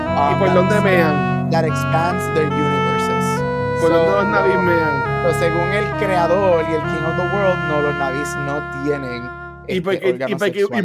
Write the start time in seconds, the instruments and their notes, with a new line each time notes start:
Already playing: harp A1 E2 A3 B3
0.06 harp F#1 F#2, cor anglais E4
0.27 harp C#3
0.48 harp F#3
0.68 harp A3
0.87 harp B3, cor anglais F#4
1.08 harp A3
1.27 harp C#3
1.48 harp F#3
1.67 harp F#2, cor anglais C#4
1.87 harp C#3
2.09 harp F#3, cor anglais G#4
2.29 harp A3
2.50 harp B3, cor anglais A4
2.74 harp A3
2.95 harp C#3
3.16 harp F#3
3.37 harp C#2, cor anglais B4
3.58 harp G#2
3.78 harp E3
4.00 harp G#3
4.20 harp C#4, cor anglais A#4
4.41 harp G#3
4.63 harp G#2
4.83 harp E3
5.06 harp C#2, cor anglais G#4
5.27 harp G#2
5.49 harp E3
5.71 harp G#3
5.92 harp C#4, cor anglais D#4
6.15 harp G#3
6.38 harp G#2
6.51 cor anglais E4
6.62 harp E3
6.81 harp C#2 F3 G#3 C4, cor anglais F4
6.85 harp F4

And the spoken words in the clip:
¿Y um, por that dónde mean? That expands their universes. ¿Por So, dónde los navis no- mean? so, según el creador y el King of the World, no, los navis no tienen. ¿Y por este, qué, y órganos por qué- y sexuales.